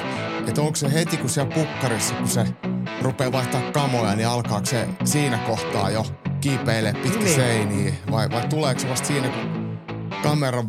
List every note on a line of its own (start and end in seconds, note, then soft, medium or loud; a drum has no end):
0.04 0.15 C3 medium
0.04 0.16 G3 medium
0.15 0.26 A2 medium
0.15 0.27 E3 medium
0.27 0.39 A2 medium
0.27 0.39 E3 loud
0.40 0.49 A2 medium
0.40 0.49 E3 medium
0.50 0.69 A2 medium
0.50 0.69 E3 medium
0.85 1.03 A2 medium
0.85 1.03 E3 medium
1.06 1.17 G3 medium
1.06 1.18 D4 medium
1.18 1.28 A2 medium
1.18 1.30 E3 medium
1.29 muted overdriven electric guitar stroke medium
1.40 1.49 A2 medium
1.40 1.50 E3 medium
1.51 1.62 A2 medium
1.51 1.63 E3 medium
1.62 1.73 D3 medium
1.62 1.74 A3 medium
1.74 1.85 A2 medium
1.74 1.86 E3 medium
1.85 1.96 C3 medium
1.85 1.97 G3 loud
1.96 2.07 A2 medium
1.96 2.08 E3 medium
2.07 2.18 B2 medium
2.07 2.18 F#3 medium
2.19 2.29 B2 medium
2.19 2.29 F#3 medium
2.30 2.49 B2 medium
2.30 2.49 F#3 medium
2.64 2.83 B2 medium
2.64 2.83 F#3 medium
2.86 2.98 A3 medium
2.86 2.98 E4 medium
2.98 3.09 B2 medium
2.98 3.10 F#3 medium
3.10 muted overdriven electric guitar stroke medium
3.21 3.31 B2 medium
3.21 3.32 F#3 medium
3.33 3.66 B2 medium
3.33 3.66 F#3 medium
3.33 3.67 B3 medium
3.67 muted overdriven electric guitar stroke medium
3.77 3.87 E3 medium
3.77 3.88 B3 medium
3.88 3.99 B2 loud
3.88 3.99 F#3 medium
4.00 4.11 B2 medium
4.00 4.11 F#3 medium
4.12 4.30 B2 medium
4.12 4.30 F#3 medium
4.45 4.64 B2 medium
4.45 4.64 F#3 medium
4.67 4.78 A3 medium
4.67 4.79 E4 loud
4.78 4.88 B2 medium
4.78 4.91 F#3 medium
4.89 muted overdriven electric guitar stroke medium
5.00 5.10 B2 medium
5.00 5.11 F#3 medium
5.11 5.45 B2 medium
5.11 5.46 F#3 medium
5.11 5.47 B3 medium
5.46 muted overdriven electric guitar stroke medium
5.57 5.69 E3 medium
5.57 5.69 B3 medium
5.69 5.79 F#2 loud
5.69 5.79 C#3 loud
5.80 5.90 F#2 medium
5.80 5.91 C#3 medium
5.91 6.10 F#2 medium
5.91 6.11 C#3 medium
6.26 6.45 F#2 medium
6.26 6.45 C#3 medium
6.48 6.60 E3 medium
6.48 6.60 B3 loud
6.59 6.70 F#2 medium
6.59 6.72 C#3 medium
6.71 muted overdriven electric guitar stroke medium
6.83 6.93 F#2 medium
6.83 6.94 C#3 medium
6.94 7.05 F#2 medium
6.94 7.05 C#3 loud
7.06 7.17 B2 medium
7.06 7.17 F#3 medium
7.17 7.28 F#2 medium
7.17 7.28 C#3 loud
7.28 7.39 A2 medium
7.28 7.40 E3 medium
7.40 7.50 F#2 medium
7.40 7.51 C#3 loud
7.51 7.61 F#2 loud
7.51 7.61 C#3 loud
7.62 7.73 F#2 medium
7.62 7.73 C#3 medium
7.74 7.92 F#2 medium
7.74 7.92 C#3 medium
8.08 8.26 F#2 medium
8.08 8.26 C#3 medium
8.31 8.41 E3 medium
8.31 8.42 B3 loud
8.42 8.51 F#2 medium
8.42 8.53 C#3 medium
8.53 muted overdriven electric guitar stroke medium
8.64 8.74 F#2 medium
8.64 8.75 C#3 medium
8.75 8.86 F#2 medium
8.75 8.86 C#3 medium
8.87 8.97 B2 medium
8.87 8.98 F#3 medium
8.98 9.09 F#2 medium
8.98 9.09 C#3 loud
9.10 9.20 A2 medium
9.10 9.21 E3 medium
9.20 9.31 F#2 medium
9.20 9.31 C#3 medium
9.32 9.42 A2 loud
9.32 9.42 E3 loud
9.43 9.54 A2 medium
9.43 9.54 E3 medium
9.55 9.73 A2 medium
9.55 9.73 E3 medium
9.89 10.07 A2 medium
9.89 10.07 E3 medium
10.11 10.22 G3 loud
10.11 10.22 D4 medium
10.22 10.32 A2 medium
10.22 10.34 E3 medium
10.34 muted overdriven electric guitar stroke medium